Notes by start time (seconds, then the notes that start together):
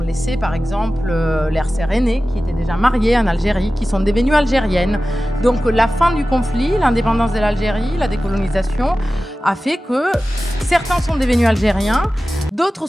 Already playing: E1 E4 B4 G5
2.52 D1 D4
2.74 A4
3.02 E5
3.22 F#5
10.14 E1 E4, kick, crash, downlifter
10.27 E1 B4
10.38 open hi-hat
10.51 closed hi-hat
10.61 kick, snare
10.74 E1, closed hi-hat
10.85 G5, open hi-hat
10.98 kick, closed hi-hat
11.09 kick
11.22 E1, closed hi-hat
11.33 E2, open hi-hat
11.46 closed hi-hat
11.56 kick, snare
11.70 D2, closed hi-hat
11.80 E1, open hi-hat
11.94 closed hi-hat
12.04 kick
12.17 D2, snare
12.28 open hi-hat
12.41 D2, closed hi-hat